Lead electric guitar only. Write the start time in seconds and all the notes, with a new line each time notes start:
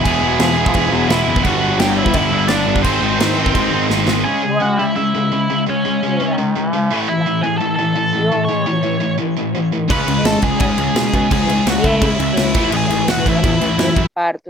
0.04 G#4 G#5
1.09 E4 E5
1.43 F#4 F#5
1.79 G4 G5
1.96 E4 E5
2.48 D4 D5
2.82 C4 C5
4.24 G#4 G#5
4.62 F#4 F#5
4.79 E4 E5
4.96 E4 E5
5.69 C#4 C#5
7.09 E4 E5
7.42 G#4 G#5
7.58 A4 A5
7.76 A4 A5
8.45 C#5 C#6
9.91 B4 B5
10.25 A4 A5
10.43 G#4 G#5
10.59 G#4 G#5
11.32 G#4 G#5
11.67 F#4 F#5
11.85 E4 E5
12.03 E4 E5
12.73 G#4 G#5
13.08 F#4 F#5
13.27 E4 E5